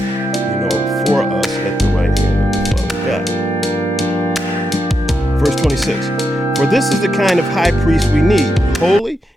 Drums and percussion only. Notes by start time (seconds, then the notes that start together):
0.34 closed hi-hat
0.71 closed hi-hat
1.06 closed hi-hat
1.43 finger snap, closed hi-hat
1.80 closed hi-hat
2.17 closed hi-hat
2.53 closed hi-hat
2.65 closed hi-hat
2.71 kick
2.77 closed hi-hat
2.90 finger snap, closed hi-hat
3.27 closed hi-hat
3.63 closed hi-hat
3.99 closed hi-hat
4.36 finger snap, closed hi-hat
4.72 closed hi-hat
4.91 kick
5.09 kick, closed hi-hat
5.46 closed hi-hat
5.58 closed hi-hat
5.64 kick
5.70 closed hi-hat
5.82 finger snap, closed hi-hat
6.19 closed hi-hat
6.56 closed hi-hat
6.92 closed hi-hat
7.29 finger snap, closed hi-hat
7.65 closed hi-hat
8.02 closed hi-hat
8.38 closed hi-hat
8.56 kick
8.75 finger snap, closed hi-hat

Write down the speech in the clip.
you know, for us at the right hand of the Father God. Verse 26 For this is the kind of high priest we need holy,